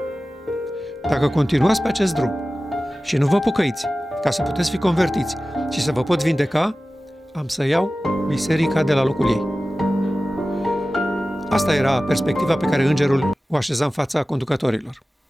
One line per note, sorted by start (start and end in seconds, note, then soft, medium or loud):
0.00 1.01 A#3 soft
0.00 1.01 C4 medium
0.00 0.47 A#4 medium
0.00 0.48 C5 medium
0.47 0.77 A#4 medium
1.04 2.68 D2 medium
1.04 1.61 F5 loud
1.61 2.51 A3 soft
1.61 2.17 G5 medium
2.15 4.37 C4 soft
2.15 4.37 D4 medium
2.15 2.70 F5 medium
2.72 3.28 F5 medium
3.28 3.84 G5 medium
3.84 4.12 F5 medium
4.11 4.40 D5 medium
4.39 6.14 D2 medium
4.39 4.97 F5 medium
4.97 5.94 A2 soft
4.97 5.56 G5 medium
5.55 8.02 C4 soft
5.55 8.02 D4 soft
5.55 6.17 F5 medium
6.17 7.43 C5 medium
7.74 8.04 A#4 medium
7.74 8.05 A#5 medium
8.05 8.62 G1 medium
8.05 8.63 G2 medium
8.05 8.61 C5 medium
8.05 8.64 C6 medium
8.63 9.19 G3 soft
8.63 9.19 D4 soft
8.63 9.19 D#4 soft
8.63 9.19 A#4 medium
8.63 9.22 A#5 medium
9.22 9.76 G3 soft
9.22 9.77 D4 soft
9.22 9.77 D#4 medium
9.22 9.77 C5 medium
9.22 9.80 C6 medium
9.79 10.35 G1 medium
9.79 10.36 G2 medium
9.79 10.62 A#4 medium
9.79 10.63 A#5 loud
10.37 10.90 G3 soft
10.37 10.91 D4 medium
10.37 10.91 F4 medium
10.65 10.93 A#4 medium
10.65 10.94 A#5 medium
10.94 11.48 G3 medium
10.94 11.48 D4 medium
10.94 11.49 F4 medium
10.94 11.22 F5 medium
10.94 11.23 F6 loud
11.51 12.06 G1 medium
11.51 12.07 G2 medium
11.51 12.33 D5 medium
11.51 12.36 D6 loud
12.08 12.61 F#3 medium
12.08 12.62 C4 medium
12.08 12.62 D4 medium
12.35 12.63 C5 medium
12.35 12.65 C6 medium
12.64 13.20 F#3 medium
12.64 13.21 C4 medium
12.64 13.21 D4 medium
12.64 13.21 A4 medium
12.64 13.24 A5 medium
13.22 13.33 G1 medium
13.22 13.33 G2 medium
13.22 13.33 A#4 medium
13.22 13.33 A#5 medium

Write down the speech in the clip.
Dacă continuați pe acest drum și nu vă pocăiți ca să puteți fi convertiți și să vă pot vindeca, am să iau biserica de la locul ei. Asta era perspectiva pe care îngerul o așeza în fața conducătorilor.